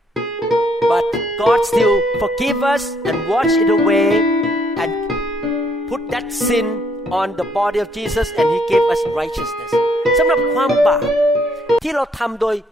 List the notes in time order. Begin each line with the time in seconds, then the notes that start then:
0.16 G#4
0.42 A4
0.51 A#4
0.82 A#4
1.13 E2 G#4
1.46 A#4
1.73 A#4
1.80 B4
2.14 E2
2.48 B3
3.05 G4
3.13 E2 G#4
3.43 E4
3.78 D4
4.10 E2 E4
4.43 E4
4.76 G4
5.10 E2 G#4
5.43 D4
6.09 E2
6.40 B3
7.06 E2
7.42 G#4
8.05 E2 G#4
8.38 A#4
8.73 A#4
9.05 E2
9.38 G#4
9.72 A#4
10.05 E2 B4
10.37 D4
10.69 D5
11.02 E2 D5
11.35 G#4
11.49 C#5
11.69 A#4